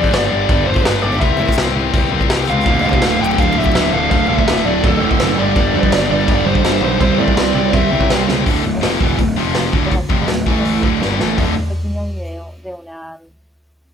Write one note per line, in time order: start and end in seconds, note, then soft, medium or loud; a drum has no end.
0.00 0.11 G2 medium
0.00 0.11 D3 medium
0.00 0.13 G3 loud
0.00 0.26 D5 loud
0.04 kick medium
0.12 0.27 G1 loud
0.12 0.29 G2 loud
0.12 0.30 D3 loud
0.12 0.31 G3 loud
0.12 snare loud
0.12 crash medium
0.29 0.45 G1 medium
0.29 0.47 G2 medium
0.29 0.48 D3 medium
0.29 0.48 G3 loud
0.29 0.64 D5 loud
0.48 0.63 G1 loud
0.48 0.65 G2 loud
0.48 0.66 D3 loud
0.48 0.66 G3 loud
0.48 kick loud
0.48 crash medium
0.66 0.81 G1 loud
0.66 0.84 G2 medium
0.66 0.84 D3 medium
0.66 0.84 G3 loud
0.66 0.83 C5 medium
0.76 kick loud
0.83 0.99 G1 loud
0.83 1.01 G2 loud
0.83 1.02 D3 loud
0.83 1.02 G3 loud
0.83 1.02 B4 medium
0.83 snare loud
0.83 crash medium
1.02 1.17 G1 loud
1.02 1.20 G2 medium
1.02 1.20 D3 loud
1.02 1.20 G3 loud
1.02 1.21 D5 loud
1.20 1.35 C2 loud
1.20 1.38 C3 loud
1.20 1.38 G3 loud
1.20 1.39 C4 loud
1.20 1.54 E5 loud
1.20 kick loud
1.20 crash medium
1.39 1.54 A2 medium
1.39 1.55 C3 medium
1.39 1.56 G3 loud
1.39 1.56 C4 medium
1.49 kick medium
1.56 1.72 C2 loud
1.56 1.73 C3 loud
1.56 1.74 G3 loud
1.56 1.74 C4 loud
1.56 snare loud
1.56 crash medium
1.75 1.90 C2 loud
1.75 1.91 C3 medium
1.75 1.92 G3 medium
1.75 1.93 C4 medium
1.93 2.08 C2 medium
1.93 2.10 C3 loud
1.93 2.10 G3 loud
1.93 2.11 C4 loud
1.93 kick loud
1.93 crash medium
2.11 2.26 C2 medium
2.11 2.27 C3 medium
2.11 2.28 G3 medium
2.11 2.28 C4 medium
2.21 kick medium
2.28 2.44 C2 medium
2.28 2.45 C3 loud
2.28 2.46 G3 loud
2.28 2.46 C4 loud
2.28 snare loud
2.28 crash medium
2.47 2.63 C#2 medium
2.47 2.64 C3 medium
2.47 2.65 G3 medium
2.47 2.65 C4 loud
2.47 3.21 F5 loud
2.65 2.80 D1 medium
2.65 2.83 D2 medium
2.65 2.83 A2 loud
2.65 2.84 D3 loud
2.65 kick loud
2.65 crash medium
2.84 2.99 C2 medium
2.84 3.02 D2 medium
2.84 3.01 A2 medium
2.84 3.03 D3 medium
2.93 kick medium
3.02 3.17 D1 medium
3.02 3.19 D2 loud
3.02 3.20 A2 loud
3.02 3.20 D3 loud
3.02 snare loud
3.02 crash medium
3.20 3.35 D1 medium
3.20 3.37 D2 medium
3.20 3.38 A2 medium
3.20 3.38 D3 medium
3.20 3.39 G5 loud
3.38 3.52 D1 loud
3.38 3.55 D2 loud
3.38 3.56 A2 loud
3.38 3.56 D3 loud
3.38 3.58 F5 loud
3.38 kick loud
3.38 crash medium
3.56 3.70 D1 medium
3.56 3.73 D2 medium
3.56 3.74 A2 medium
3.56 3.75 D3 medium
3.56 3.93 E5 loud
3.66 kick medium
3.75 3.89 D1 loud
3.75 3.91 D2 loud
3.75 3.92 A2 loud
3.75 3.92 D3 loud
3.75 snare loud
3.75 crash medium
3.93 4.07 D1 medium
3.93 4.09 D2 medium
3.93 4.10 A2 medium
3.93 4.11 D3 medium
3.93 4.10 F5 loud
4.11 4.25 D1 medium
4.11 4.27 D2 medium
4.11 4.27 A2 loud
4.11 4.28 D3 loud
4.11 4.29 F5 loud
4.11 kick loud
4.11 crash medium
4.28 4.44 C2 medium
4.28 4.45 D2 medium
4.28 4.46 A2 medium
4.28 4.46 D3 loud
4.28 4.63 E5 loud
4.39 kick medium
4.46 4.61 D1 loud
4.46 4.64 D2 loud
4.46 4.64 A2 loud
4.46 4.65 D3 loud
4.46 snare loud
4.46 crash medium
4.65 4.80 D1 loud
4.65 4.82 D2 medium
4.65 4.83 A2 medium
4.65 4.83 D3 loud
4.65 4.84 D5 loud
4.83 4.97 D1 medium
4.83 5.00 D2 loud
4.83 5.00 A2 medium
4.83 5.01 D3 loud
4.83 5.40 A4 loud
4.83 kick loud
4.83 crash medium
5.01 5.16 D1 medium
5.01 5.17 D2 medium
5.01 5.18 A2 medium
5.01 5.18 D3 medium
5.11 kick medium
5.19 5.34 F#1 loud
5.19 5.36 D2 loud
5.19 5.36 A2 loud
5.19 5.37 D3 loud
5.19 snare loud
5.19 crash medium
5.38 5.52 G1 loud
5.38 5.54 G2 medium
5.38 5.55 D3 loud
5.38 5.56 G3 loud
5.38 6.10 D5 loud
5.55 5.70 G1 loud
5.55 5.73 G2 loud
5.55 5.73 D3 loud
5.55 5.74 G3 loud
5.55 kick loud
5.55 crash medium
5.74 5.89 F2 medium
5.74 5.90 G2 medium
5.74 5.91 D3 medium
5.74 5.92 G3 loud
5.83 kick medium
5.91 6.06 G1 medium
5.91 6.08 G2 loud
5.91 6.09 D3 loud
5.91 6.10 G3 loud
5.91 snare loud
5.91 crash medium
6.09 6.24 G1 loud
6.09 6.26 G2 medium
6.09 6.27 D3 medium
6.09 6.27 G3 medium
6.09 6.45 D5 loud
6.27 6.42 G1 loud
6.27 6.44 G2 loud
6.27 6.45 D3 loud
6.27 6.45 G3 loud
6.27 kick loud
6.27 crash medium
6.45 6.60 G1 medium
6.45 6.62 G2 medium
6.45 6.63 D3 medium
6.45 6.63 G3 loud
6.45 6.83 C5 loud
6.55 kick medium
6.63 6.78 G1 loud
6.63 6.80 G2 loud
6.63 6.81 D3 loud
6.63 6.81 G3 loud
6.63 snare loud
6.63 crash medium
6.81 6.96 B1 loud
6.81 6.98 G2 medium
6.81 6.99 D3 medium
6.81 6.98 G3 loud
6.81 7.01 C5 medium
6.99 7.15 C2 loud
6.99 7.16 C3 loud
6.99 7.16 G3 loud
6.99 7.17 C4 loud
6.99 7.19 C5 loud
6.99 kick loud
6.99 crash medium
7.17 7.33 A2 medium
7.17 7.34 C3 medium
7.17 7.34 G3 medium
7.17 7.35 C4 loud
7.17 7.54 D5 loud
7.28 kick medium
7.35 7.51 C2 medium
7.35 7.52 C3 loud
7.35 7.53 G3 loud
7.35 7.53 C4 loud
7.35 snare loud
7.35 crash medium
7.53 7.70 C2 medium
7.53 7.70 C3 medium
7.53 7.70 G3 medium
7.53 7.71 C4 medium
7.53 7.74 D5 loud
7.71 7.87 C2 loud
7.71 7.89 C3 loud
7.71 7.89 G3 loud
7.71 7.89 C4 loud
7.71 8.08 E5 medium
7.71 kick loud
7.71 crash medium
7.90 8.06 C2 medium
7.90 8.07 C3 medium
7.90 8.08 G3 medium
7.90 8.08 C4 medium
8.01 kick medium
8.09 8.24 C2 medium
8.09 8.26 C3 loud
8.09 8.26 G3 loud
8.09 8.27 C4 loud
8.09 snare loud
8.09 crash medium
8.27 8.42 C#2 medium
8.27 8.45 C3 medium
8.27 8.45 G3 medium
8.27 8.45 C4 medium
8.27 snare medium
8.45 8.63 D1 medium
8.45 8.62 D2 medium
8.45 8.63 A2 medium
8.45 8.64 D3 loud
8.45 kick loud
8.45 open hi-hat medium
8.63 8.82 D1 medium
8.63 8.78 D2 medium
8.63 8.79 A2 medium
8.81 9.00 F1 medium
8.81 8.99 F2 loud
8.81 8.99 C3 medium
8.81 9.00 F3 loud
8.81 snare loud
8.81 open hi-hat medium
8.99 9.18 E1 medium
8.99 9.18 E2 medium
8.99 9.18 B2 medium
8.99 9.18 E3 loud
8.99 kick loud
9.18 9.36 D1 medium
9.18 9.33 D2 medium
9.18 9.34 A2 medium
9.18 kick loud
9.18 open hi-hat medium
9.36 9.71 F1 medium
9.36 9.73 F2 medium
9.36 9.73 C3 medium
9.36 9.73 F3 medium
9.55 snare loud
9.55 open hi-hat medium
9.73 9.90 D1 medium
9.73 9.90 D2 medium
9.73 9.91 A2 medium
9.73 9.92 D3 loud
9.73 kick loud
9.91 muted distorted electric guitar stroke medium
9.91 muted overdriven electric guitar stroke medium
9.91 muted picked electric bass stroke soft
9.91 kick loud
9.91 open hi-hat medium
10.09 10.27 F1 medium
10.09 10.27 F2 medium
10.09 10.28 C3 medium
10.09 10.28 F3 medium
10.09 kick loud
10.28 10.46 D1 medium
10.28 10.43 D2 medium
10.28 10.43 A2 medium
10.28 snare loud
10.28 open hi-hat medium
10.46 10.81 A1 medium
10.46 10.82 A2 medium
10.46 10.83 E3 medium
10.46 10.83 A3 medium
10.46 kick loud
10.65 open hi-hat medium
10.83 11.00 D1 medium
10.83 11.00 D2 medium
10.83 11.01 A2 medium
10.83 11.00 D3 medium
10.83 kick loud
11.00 11.19 G1 medium
11.00 11.19 G2 medium
11.00 11.19 D3 medium
11.00 11.19 G3 medium
11.00 snare medium
11.19 11.37 A1 medium
11.19 11.37 A2 medium
11.19 11.37 E3 medium
11.19 11.38 A3 medium
11.19 snare medium
11.37 11.55 D1 medium
11.37 11.52 D2 medium
11.37 11.53 A2 medium
11.37 11.53 D3 medium
11.37 kick medium
11.37 floor tom medium
11.37 open hi-hat medium